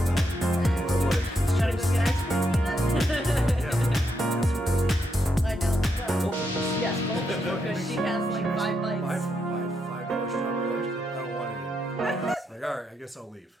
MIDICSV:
0, 0, Header, 1, 6, 480
1, 0, Start_track
1, 0, Tempo, 472441
1, 660, Time_signature, 4, 2, 24, 8
1, 12536, End_track
2, 0, Start_track
2, 0, Title_t, "Grand piano"
2, 0, Program_c, 0, 0
2, 418, Note_on_c, 0, 56, 85
2, 420, Note_on_c, 0, 60, 77
2, 421, Note_on_c, 0, 65, 78
2, 423, Note_on_c, 0, 72, 95
2, 534, Note_off_c, 0, 56, 0
2, 535, Note_off_c, 0, 60, 0
2, 536, Note_off_c, 0, 65, 0
2, 537, Note_off_c, 0, 72, 0
2, 657, Note_on_c, 0, 54, 88
2, 659, Note_on_c, 0, 61, 80
2, 660, Note_on_c, 0, 65, 81
2, 662, Note_on_c, 0, 70, 95
2, 1119, Note_off_c, 0, 54, 0
2, 1120, Note_off_c, 0, 61, 0
2, 1121, Note_off_c, 0, 65, 0
2, 1122, Note_off_c, 0, 70, 0
2, 2101, Note_on_c, 0, 82, 82
2, 2324, Note_off_c, 0, 82, 0
2, 2338, Note_on_c, 0, 54, 86
2, 2340, Note_on_c, 0, 61, 77
2, 2341, Note_on_c, 0, 77, 70
2, 2342, Note_on_c, 0, 65, 76
2, 2344, Note_on_c, 0, 70, 90
2, 2454, Note_off_c, 0, 54, 0
2, 2455, Note_off_c, 0, 61, 0
2, 2456, Note_off_c, 0, 65, 0
2, 2457, Note_off_c, 0, 70, 0
2, 2564, Note_off_c, 0, 77, 0
2, 2578, Note_on_c, 0, 56, 91
2, 2580, Note_on_c, 0, 61, 81
2, 2581, Note_on_c, 0, 65, 78
2, 2583, Note_on_c, 0, 70, 100
2, 3040, Note_off_c, 0, 56, 0
2, 3041, Note_off_c, 0, 61, 0
2, 3041, Note_off_c, 0, 65, 0
2, 3042, Note_off_c, 0, 70, 0
2, 4257, Note_on_c, 0, 56, 85
2, 4259, Note_on_c, 0, 61, 77
2, 4261, Note_on_c, 0, 65, 76
2, 4262, Note_on_c, 0, 70, 98
2, 4373, Note_off_c, 0, 56, 0
2, 4375, Note_off_c, 0, 61, 0
2, 4376, Note_off_c, 0, 65, 0
2, 4376, Note_off_c, 0, 70, 0
2, 4497, Note_on_c, 0, 54, 92
2, 4499, Note_on_c, 0, 61, 82
2, 4500, Note_on_c, 0, 65, 84
2, 4501, Note_on_c, 0, 70, 99
2, 4959, Note_off_c, 0, 54, 0
2, 4960, Note_off_c, 0, 61, 0
2, 4961, Note_off_c, 0, 65, 0
2, 4961, Note_off_c, 0, 70, 0
2, 6176, Note_on_c, 0, 54, 84
2, 6179, Note_on_c, 0, 61, 77
2, 6180, Note_on_c, 0, 65, 79
2, 6182, Note_on_c, 0, 70, 94
2, 6293, Note_off_c, 0, 54, 0
2, 6295, Note_off_c, 0, 61, 0
2, 6295, Note_off_c, 0, 65, 0
2, 6296, Note_off_c, 0, 70, 0
2, 6417, Note_on_c, 0, 54, 85
2, 6419, Note_on_c, 0, 63, 75
2, 6422, Note_on_c, 0, 70, 89
2, 6534, Note_off_c, 0, 54, 0
2, 6535, Note_off_c, 0, 63, 0
2, 6536, Note_off_c, 0, 70, 0
2, 6658, Note_on_c, 0, 54, 78
2, 6660, Note_on_c, 0, 63, 75
2, 6663, Note_on_c, 0, 70, 87
2, 7120, Note_off_c, 0, 54, 0
2, 7121, Note_off_c, 0, 63, 0
2, 7122, Note_off_c, 0, 70, 0
2, 8099, Note_on_c, 0, 56, 87
2, 8101, Note_on_c, 0, 65, 72
2, 8103, Note_on_c, 0, 73, 94
2, 8483, Note_off_c, 0, 56, 0
2, 8484, Note_off_c, 0, 65, 0
2, 8486, Note_off_c, 0, 73, 0
2, 8578, Note_on_c, 0, 56, 82
2, 8580, Note_on_c, 0, 65, 74
2, 8583, Note_on_c, 0, 73, 91
2, 9040, Note_off_c, 0, 56, 0
2, 9041, Note_off_c, 0, 65, 0
2, 9042, Note_off_c, 0, 73, 0
2, 10258, Note_on_c, 0, 58, 84
2, 10261, Note_on_c, 0, 61, 76
2, 10264, Note_on_c, 0, 72, 93
2, 10374, Note_off_c, 0, 58, 0
2, 10375, Note_off_c, 0, 61, 0
2, 10377, Note_off_c, 0, 72, 0
2, 10498, Note_on_c, 0, 58, 84
2, 10500, Note_on_c, 0, 61, 77
2, 10502, Note_on_c, 0, 72, 89
2, 10960, Note_off_c, 0, 58, 0
2, 10961, Note_off_c, 0, 61, 0
2, 10962, Note_off_c, 0, 72, 0
2, 12179, Note_on_c, 0, 58, 83
2, 12181, Note_on_c, 0, 66, 78
2, 12183, Note_on_c, 0, 75, 90
2, 12295, Note_off_c, 0, 58, 0
2, 12296, Note_off_c, 0, 66, 0
2, 12297, Note_off_c, 0, 75, 0
2, 12419, Note_on_c, 0, 58, 82
2, 12421, Note_on_c, 0, 66, 75
2, 12423, Note_on_c, 0, 75, 90
2, 12536, Note_off_c, 0, 58, 0
2, 12536, Note_off_c, 0, 66, 0
2, 12536, Note_off_c, 0, 75, 0
2, 12536, End_track
3, 0, Start_track
3, 0, Title_t, "Analog synth pad"
3, 0, Program_c, 1, 89
3, 0, Note_on_c, 1, 48, 78
3, 0, Note_on_c, 1, 53, 77
3, 0, Note_on_c, 1, 56, 73
3, 0, Note_on_c, 1, 65, 92
3, 642, Note_off_c, 1, 48, 0
3, 642, Note_off_c, 1, 53, 0
3, 642, Note_off_c, 1, 56, 0
3, 659, Note_on_c, 1, 49, 78
3, 660, Note_on_c, 1, 54, 75
3, 660, Note_on_c, 1, 58, 73
3, 2561, Note_off_c, 1, 54, 0
3, 2581, Note_on_c, 1, 56, 73
3, 4481, Note_off_c, 1, 56, 0
3, 4500, Note_on_c, 1, 54, 76
3, 6379, Note_off_c, 1, 49, 0
3, 6379, Note_off_c, 1, 65, 0
3, 6380, Note_off_c, 1, 58, 0
3, 6401, Note_off_c, 1, 54, 0
3, 6420, Note_on_c, 1, 49, 76
3, 6420, Note_on_c, 1, 63, 82
3, 6421, Note_on_c, 1, 54, 73
3, 6421, Note_on_c, 1, 58, 68
3, 8083, Note_off_c, 1, 54, 0
3, 8083, Note_off_c, 1, 58, 0
3, 8083, Note_off_c, 1, 63, 0
3, 8101, Note_on_c, 1, 53, 72
3, 8101, Note_on_c, 1, 56, 75
3, 8102, Note_on_c, 1, 65, 88
3, 10239, Note_off_c, 1, 53, 0
3, 10239, Note_off_c, 1, 56, 0
3, 10261, Note_on_c, 1, 58, 71
3, 10261, Note_on_c, 1, 72, 68
3, 12139, Note_off_c, 1, 49, 0
3, 12140, Note_off_c, 1, 65, 0
3, 12162, Note_off_c, 1, 72, 0
3, 12180, Note_on_c, 1, 51, 78
3, 12181, Note_on_c, 1, 54, 73
3, 12181, Note_on_c, 1, 66, 88
3, 12536, Note_off_c, 1, 51, 0
3, 12536, Note_off_c, 1, 54, 0
3, 12536, Note_off_c, 1, 58, 0
3, 12536, Note_off_c, 1, 66, 0
3, 12536, End_track
4, 0, Start_track
4, 0, Title_t, "Analog synth bass"
4, 0, Program_c, 2, 38
4, 0, Note_on_c, 2, 29, 95
4, 336, Note_off_c, 2, 29, 0
4, 419, Note_on_c, 2, 41, 96
4, 816, Note_off_c, 2, 41, 0
4, 899, Note_on_c, 2, 30, 90
4, 1296, Note_off_c, 2, 30, 0
4, 1380, Note_on_c, 2, 30, 91
4, 1479, Note_off_c, 2, 30, 0
4, 1499, Note_on_c, 2, 30, 98
4, 1797, Note_off_c, 2, 30, 0
4, 1859, Note_on_c, 2, 30, 95
4, 2256, Note_off_c, 2, 30, 0
4, 2340, Note_on_c, 2, 42, 92
4, 2736, Note_off_c, 2, 42, 0
4, 2820, Note_on_c, 2, 34, 89
4, 3217, Note_off_c, 2, 34, 0
4, 3299, Note_on_c, 2, 34, 89
4, 3399, Note_off_c, 2, 34, 0
4, 3419, Note_on_c, 2, 34, 93
4, 3717, Note_off_c, 2, 34, 0
4, 3780, Note_on_c, 2, 34, 92
4, 4177, Note_off_c, 2, 34, 0
4, 4260, Note_on_c, 2, 46, 97
4, 4657, Note_off_c, 2, 46, 0
4, 4739, Note_on_c, 2, 30, 91
4, 5136, Note_off_c, 2, 30, 0
4, 5220, Note_on_c, 2, 30, 90
4, 5319, Note_off_c, 2, 30, 0
4, 5340, Note_on_c, 2, 30, 95
4, 5637, Note_off_c, 2, 30, 0
4, 5700, Note_on_c, 2, 30, 95
4, 6097, Note_off_c, 2, 30, 0
4, 6180, Note_on_c, 2, 42, 93
4, 6378, Note_off_c, 2, 42, 0
4, 12536, End_track
5, 0, Start_track
5, 0, Title_t, "Downlifter"
5, 0, Program_c, 3, 103
5, 6420, Note_on_c, 3, 60, 77
5, 10260, Note_off_c, 3, 60, 0
5, 12536, End_track
6, 0, Start_track
6, 0, Title_t, "Drums"
6, 60, Note_on_c, 9, 82, 73
6, 162, Note_off_c, 9, 82, 0
6, 179, Note_on_c, 9, 42, 73
6, 179, Note_on_c, 9, 82, 68
6, 181, Note_on_c, 9, 39, 85
6, 182, Note_off_c, 9, 39, 0
6, 182, Note_on_c, 9, 39, 123
6, 183, Note_on_c, 9, 36, 112
6, 188, Note_on_c, 9, 38, 93
6, 280, Note_off_c, 9, 42, 0
6, 280, Note_off_c, 9, 82, 0
6, 284, Note_off_c, 9, 39, 0
6, 285, Note_off_c, 9, 36, 0
6, 290, Note_off_c, 9, 38, 0
6, 303, Note_on_c, 9, 82, 63
6, 404, Note_off_c, 9, 82, 0
6, 421, Note_on_c, 9, 46, 72
6, 421, Note_on_c, 9, 82, 54
6, 522, Note_off_c, 9, 46, 0
6, 522, Note_off_c, 9, 82, 0
6, 541, Note_on_c, 9, 82, 81
6, 642, Note_off_c, 9, 82, 0
6, 661, Note_on_c, 9, 36, 115
6, 661, Note_on_c, 9, 42, 73
6, 661, Note_on_c, 9, 82, 70
6, 762, Note_off_c, 9, 36, 0
6, 762, Note_off_c, 9, 42, 0
6, 762, Note_off_c, 9, 82, 0
6, 781, Note_on_c, 9, 82, 56
6, 883, Note_off_c, 9, 82, 0
6, 901, Note_on_c, 9, 46, 66
6, 901, Note_on_c, 9, 82, 47
6, 1003, Note_off_c, 9, 46, 0
6, 1003, Note_off_c, 9, 82, 0
6, 1021, Note_on_c, 9, 82, 77
6, 1123, Note_off_c, 9, 82, 0
6, 1140, Note_on_c, 9, 36, 112
6, 1140, Note_on_c, 9, 39, 93
6, 1140, Note_on_c, 9, 42, 77
6, 1140, Note_on_c, 9, 82, 77
6, 1143, Note_off_c, 9, 39, 0
6, 1143, Note_on_c, 9, 39, 119
6, 1149, Note_on_c, 9, 38, 92
6, 1241, Note_off_c, 9, 36, 0
6, 1241, Note_off_c, 9, 42, 0
6, 1241, Note_off_c, 9, 82, 0
6, 1244, Note_off_c, 9, 39, 0
6, 1251, Note_off_c, 9, 38, 0
6, 1261, Note_on_c, 9, 82, 52
6, 1362, Note_off_c, 9, 82, 0
6, 1379, Note_on_c, 9, 46, 81
6, 1379, Note_on_c, 9, 82, 59
6, 1481, Note_off_c, 9, 46, 0
6, 1481, Note_off_c, 9, 82, 0
6, 1501, Note_on_c, 9, 82, 83
6, 1603, Note_off_c, 9, 82, 0
6, 1619, Note_on_c, 9, 36, 110
6, 1623, Note_on_c, 9, 42, 85
6, 1623, Note_on_c, 9, 82, 83
6, 1720, Note_off_c, 9, 36, 0
6, 1724, Note_off_c, 9, 42, 0
6, 1724, Note_off_c, 9, 82, 0
6, 1741, Note_on_c, 9, 82, 45
6, 1842, Note_off_c, 9, 82, 0
6, 1860, Note_on_c, 9, 46, 96
6, 1860, Note_on_c, 9, 82, 67
6, 1961, Note_off_c, 9, 46, 0
6, 1961, Note_off_c, 9, 82, 0
6, 1979, Note_on_c, 9, 82, 70
6, 2081, Note_off_c, 9, 82, 0
6, 2098, Note_on_c, 9, 42, 72
6, 2098, Note_on_c, 9, 82, 71
6, 2100, Note_on_c, 9, 39, 88
6, 2101, Note_off_c, 9, 39, 0
6, 2101, Note_on_c, 9, 39, 120
6, 2103, Note_on_c, 9, 36, 107
6, 2108, Note_on_c, 9, 38, 101
6, 2199, Note_off_c, 9, 42, 0
6, 2199, Note_off_c, 9, 82, 0
6, 2203, Note_off_c, 9, 39, 0
6, 2205, Note_off_c, 9, 36, 0
6, 2209, Note_off_c, 9, 38, 0
6, 2222, Note_on_c, 9, 82, 60
6, 2324, Note_off_c, 9, 82, 0
6, 2341, Note_on_c, 9, 46, 74
6, 2341, Note_on_c, 9, 82, 53
6, 2442, Note_off_c, 9, 46, 0
6, 2442, Note_off_c, 9, 82, 0
6, 2460, Note_on_c, 9, 82, 82
6, 2562, Note_off_c, 9, 82, 0
6, 2580, Note_on_c, 9, 36, 119
6, 2580, Note_on_c, 9, 42, 71
6, 2580, Note_on_c, 9, 82, 68
6, 2681, Note_off_c, 9, 42, 0
6, 2681, Note_off_c, 9, 82, 0
6, 2682, Note_off_c, 9, 36, 0
6, 2700, Note_on_c, 9, 82, 57
6, 2802, Note_off_c, 9, 82, 0
6, 2820, Note_on_c, 9, 46, 66
6, 2820, Note_on_c, 9, 82, 50
6, 2922, Note_off_c, 9, 46, 0
6, 2922, Note_off_c, 9, 82, 0
6, 2941, Note_on_c, 9, 82, 74
6, 3042, Note_off_c, 9, 82, 0
6, 3059, Note_on_c, 9, 42, 80
6, 3059, Note_on_c, 9, 82, 80
6, 3060, Note_on_c, 9, 36, 117
6, 3061, Note_on_c, 9, 39, 90
6, 3063, Note_off_c, 9, 39, 0
6, 3063, Note_on_c, 9, 39, 121
6, 3069, Note_on_c, 9, 38, 99
6, 3161, Note_off_c, 9, 36, 0
6, 3161, Note_off_c, 9, 42, 0
6, 3161, Note_off_c, 9, 82, 0
6, 3164, Note_off_c, 9, 39, 0
6, 3171, Note_off_c, 9, 38, 0
6, 3181, Note_on_c, 9, 82, 54
6, 3283, Note_off_c, 9, 82, 0
6, 3298, Note_on_c, 9, 46, 83
6, 3298, Note_on_c, 9, 82, 59
6, 3400, Note_off_c, 9, 46, 0
6, 3400, Note_off_c, 9, 82, 0
6, 3421, Note_on_c, 9, 82, 81
6, 3523, Note_off_c, 9, 82, 0
6, 3539, Note_on_c, 9, 36, 119
6, 3543, Note_on_c, 9, 42, 83
6, 3543, Note_on_c, 9, 82, 88
6, 3640, Note_off_c, 9, 36, 0
6, 3644, Note_off_c, 9, 42, 0
6, 3644, Note_off_c, 9, 82, 0
6, 3660, Note_on_c, 9, 82, 46
6, 3762, Note_off_c, 9, 82, 0
6, 3780, Note_on_c, 9, 46, 93
6, 3780, Note_on_c, 9, 82, 68
6, 3882, Note_off_c, 9, 46, 0
6, 3882, Note_off_c, 9, 82, 0
6, 3899, Note_on_c, 9, 82, 72
6, 4001, Note_off_c, 9, 82, 0
6, 4018, Note_on_c, 9, 42, 71
6, 4018, Note_on_c, 9, 82, 72
6, 4020, Note_on_c, 9, 39, 87
6, 4022, Note_off_c, 9, 39, 0
6, 4022, Note_on_c, 9, 39, 126
6, 4023, Note_on_c, 9, 36, 110
6, 4028, Note_on_c, 9, 38, 95
6, 4120, Note_off_c, 9, 42, 0
6, 4120, Note_off_c, 9, 82, 0
6, 4123, Note_off_c, 9, 39, 0
6, 4125, Note_off_c, 9, 36, 0
6, 4130, Note_off_c, 9, 38, 0
6, 4142, Note_on_c, 9, 82, 60
6, 4243, Note_off_c, 9, 82, 0
6, 4261, Note_on_c, 9, 46, 72
6, 4261, Note_on_c, 9, 82, 52
6, 4363, Note_off_c, 9, 46, 0
6, 4363, Note_off_c, 9, 82, 0
6, 4380, Note_on_c, 9, 82, 84
6, 4481, Note_off_c, 9, 82, 0
6, 4500, Note_on_c, 9, 36, 117
6, 4500, Note_on_c, 9, 42, 71
6, 4500, Note_on_c, 9, 82, 71
6, 4602, Note_off_c, 9, 36, 0
6, 4602, Note_off_c, 9, 42, 0
6, 4602, Note_off_c, 9, 82, 0
6, 4621, Note_on_c, 9, 82, 58
6, 4722, Note_off_c, 9, 82, 0
6, 4740, Note_on_c, 9, 46, 66
6, 4740, Note_on_c, 9, 82, 49
6, 4841, Note_off_c, 9, 46, 0
6, 4841, Note_off_c, 9, 82, 0
6, 4860, Note_on_c, 9, 82, 71
6, 4961, Note_off_c, 9, 82, 0
6, 4979, Note_on_c, 9, 36, 112
6, 4979, Note_on_c, 9, 42, 79
6, 4979, Note_on_c, 9, 82, 80
6, 4980, Note_on_c, 9, 39, 94
6, 4982, Note_off_c, 9, 39, 0
6, 4982, Note_on_c, 9, 39, 114
6, 4989, Note_on_c, 9, 38, 94
6, 5081, Note_off_c, 9, 36, 0
6, 5081, Note_off_c, 9, 42, 0
6, 5081, Note_off_c, 9, 82, 0
6, 5084, Note_off_c, 9, 39, 0
6, 5090, Note_off_c, 9, 38, 0
6, 5100, Note_on_c, 9, 82, 54
6, 5201, Note_off_c, 9, 82, 0
6, 5218, Note_on_c, 9, 46, 85
6, 5218, Note_on_c, 9, 82, 61
6, 5319, Note_off_c, 9, 46, 0
6, 5319, Note_off_c, 9, 82, 0
6, 5340, Note_on_c, 9, 82, 80
6, 5441, Note_off_c, 9, 82, 0
6, 5458, Note_on_c, 9, 36, 115
6, 5462, Note_on_c, 9, 42, 84
6, 5462, Note_on_c, 9, 82, 86
6, 5559, Note_off_c, 9, 36, 0
6, 5563, Note_off_c, 9, 42, 0
6, 5563, Note_off_c, 9, 82, 0
6, 5580, Note_on_c, 9, 82, 45
6, 5681, Note_off_c, 9, 82, 0
6, 5700, Note_on_c, 9, 46, 93
6, 5700, Note_on_c, 9, 82, 70
6, 5801, Note_off_c, 9, 46, 0
6, 5801, Note_off_c, 9, 82, 0
6, 5818, Note_on_c, 9, 82, 71
6, 5920, Note_off_c, 9, 82, 0
6, 5937, Note_on_c, 9, 42, 69
6, 5937, Note_on_c, 9, 82, 73
6, 5940, Note_on_c, 9, 39, 88
6, 5941, Note_off_c, 9, 39, 0
6, 5941, Note_on_c, 9, 39, 120
6, 5943, Note_on_c, 9, 36, 113
6, 5947, Note_on_c, 9, 38, 99
6, 6039, Note_off_c, 9, 42, 0
6, 6039, Note_off_c, 9, 82, 0
6, 6042, Note_off_c, 9, 39, 0
6, 6044, Note_off_c, 9, 36, 0
6, 6049, Note_off_c, 9, 38, 0
6, 6061, Note_on_c, 9, 82, 59
6, 6162, Note_off_c, 9, 82, 0
6, 6180, Note_on_c, 9, 46, 72
6, 6180, Note_on_c, 9, 82, 54
6, 6281, Note_off_c, 9, 46, 0
6, 6281, Note_off_c, 9, 82, 0
6, 6300, Note_on_c, 9, 82, 85
6, 6401, Note_off_c, 9, 82, 0
6, 12536, End_track
0, 0, End_of_file